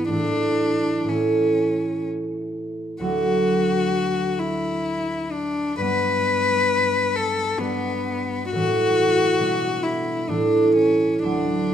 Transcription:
0.00 0.15 G#2 soft
0.00 0.14 B3 soft
0.09 1.04 A2 soft
0.09 1.07 E3 soft
0.09 1.07 A3 soft
0.09 1.10 D4 medium
0.09 1.07 E4 soft
1.04 3.06 A2 soft
1.04 3.06 E3 soft
1.09 3.01 A3 soft
1.09 2.06 C#4 soft
1.09 3.06 E4 soft
3.00 5.85 D2 soft
3.00 5.85 F#3 soft
3.00 5.85 A3 soft
3.00 4.40 F#4 medium
3.05 5.79 D4 soft
4.39 5.33 E4 soft
5.32 5.81 D4 medium
5.78 7.57 G2 soft
5.78 7.59 G3 soft
5.78 7.59 B3 soft
5.78 7.17 B4 medium
5.83 7.59 D4 soft
7.16 7.60 A4 medium
7.57 8.58 G2 soft
7.57 8.58 G3 soft
7.57 8.51 B3 medium
7.57 8.58 B3 soft
7.63 8.57 D4 soft
8.51 9.44 A2 soft
8.51 9.44 E3 soft
8.51 9.44 A3 soft
8.51 9.84 F#4 medium
8.55 9.44 C#4 soft
9.39 10.33 B2 soft
9.39 10.33 G3 soft
9.39 10.33 D4 soft
9.83 10.31 E4 medium
10.29 11.29 A2 soft
10.29 11.28 E3 soft
10.29 11.23 A3 soft
10.29 10.76 D4 medium
10.29 11.29 E4 soft
10.76 11.23 C#4 soft
11.23 11.73 D2 soft
11.23 11.73 F#3 soft
11.23 11.73 A3 soft
11.23 11.73 D4 soft

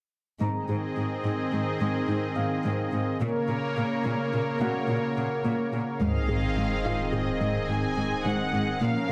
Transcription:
0.41 0.49 G#2 soft
0.41 3.17 D#3 medium
0.41 0.58 G#3 medium
0.41 3.17 C4 medium
0.41 3.17 G#4 medium
0.41 3.17 D#5 medium
0.41 2.05 A#5 soft
0.69 0.77 G#2 soft
0.69 0.86 G#4 soft
0.97 1.05 G#2 soft
0.97 1.14 G#4 soft
1.25 1.33 G#2 soft
1.25 1.42 G#3 medium
1.53 1.61 G#2 soft
1.53 1.70 G#4 soft
1.81 1.89 G#2 soft
1.81 1.98 G#3 medium
2.08 2.16 G#2 soft
2.08 2.26 D#4 soft
2.36 2.45 G#2 soft
2.36 2.54 C4 soft
2.36 4.01 F5 soft
2.65 2.73 G#2 soft
2.65 2.82 G#3 medium
2.93 3.01 G#2 soft
2.93 3.10 D#4 soft
3.21 3.29 A#2 medium
3.21 6.02 C#3 medium
3.21 3.38 A#3 medium
3.21 6.02 A#3 medium
3.21 6.02 A#4 medium
3.21 6.02 C#5 medium
3.49 3.57 A#2 soft
3.49 3.66 A#4 medium
3.77 3.85 A#2 soft
3.77 3.94 A#4 medium
4.05 4.13 A#2 soft
4.05 4.22 A#3 medium
4.33 4.41 A#2 soft
4.33 4.50 A#4 soft
4.61 4.69 A#2 medium
4.61 4.78 A#3 medium
4.61 5.97 F#4 soft
4.61 5.98 F#5 soft
4.89 4.97 A#2 soft
4.89 5.06 F4 medium
5.18 5.26 A#2 soft
5.18 5.34 C#4 medium
5.45 5.53 A#2 medium
5.45 5.62 A#3 medium
5.73 5.82 A#2 soft
5.73 5.90 F4 soft
6.01 6.09 G#2 soft
6.01 6.18 G#2 medium
6.01 8.78 D#3 medium
6.01 6.18 G#3 medium
6.01 8.78 C4 medium
6.01 8.78 G#4 medium
6.01 8.78 D#5 medium
6.01 7.09 F5 medium
6.01 sub drop soft
6.29 6.37 G#2 soft
6.29 6.46 G#2 soft
6.29 6.46 G#4 soft
6.57 6.65 G#2 soft
6.57 6.74 G#3 soft
6.57 6.74 D#4 medium
6.85 6.93 G#2 soft
6.85 7.02 G#3 soft
6.85 7.02 D#4 soft
6.85 8.50 F4 soft
6.85 8.50 F5 soft
7.12 7.20 G#2 soft
7.12 7.30 G#2 medium
7.12 7.30 G#4 soft
7.12 7.70 D#5 soft
7.41 7.49 G#2 soft
7.41 7.58 G#2 medium
7.41 7.58 G#3 medium
7.69 7.86 G#2 soft
7.69 7.77 G#2 soft
7.69 7.86 G#4 soft
7.69 8.26 G#5 medium
7.97 8.05 G#2 soft
7.97 8.14 G#2 soft
7.97 8.14 G#4 medium
8.25 8.33 G#2 soft
8.25 8.42 G#3 medium
8.25 8.43 D#4 soft
8.25 9.11 C5 soft
8.25 8.82 F#5 medium
8.53 8.61 G#2 soft
8.53 8.70 G#3 soft
8.53 8.70 D#4 soft
8.81 8.89 A#2 soft
8.81 8.98 A#2 medium
8.81 9.11 F3 medium
8.81 8.98 A#3 medium
8.81 9.11 C#4 medium
8.81 9.11 A#4 medium
8.81 9.11 F5 medium

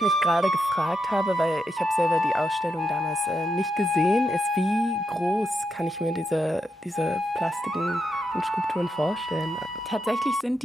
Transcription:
0.00 0.44 D6 medium
0.43 0.87 C#6 medium
0.85 1.79 B5 medium
1.77 2.76 A5 medium
2.76 6.34 G#5 medium
6.93 7.39 G#5 medium
7.37 7.54 A5 medium
7.52 7.65 B5 soft
7.63 7.74 C#6 soft
7.73 7.82 D#6 soft
7.80 7.89 E6 soft
7.88 7.95 F#6 soft
7.94 8.03 E6 medium
8.01 8.13 D#6 medium
8.12 8.23 C#6 soft
8.22 8.33 B5 soft
8.32 8.77 A5 medium
8.75 10.08 B5 medium
10.06 10.41 C#6 medium

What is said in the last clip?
mich gerade gefragt habe, weil ich habe selber die Ausstellung damals äh, nicht gesehen, ist, wie groß kann ich mir diese, diese Plastiken und Skulpturen vorstellen? Tatsächlich sind